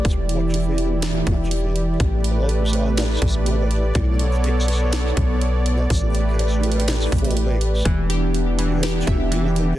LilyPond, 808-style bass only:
\new Staff \with { instrumentName = "808-style bass" } { \clef bass \time 4/4 \key e \dorian \tempo 4 = 123 e,,2~ e,,8 e,,4. | a,,2~ a,,8 a,,4. | b,,2~ b,,8 b,,4. | a,,2~ a,,8 a,,4. |
e,,2~ e,,8 e,,4. | }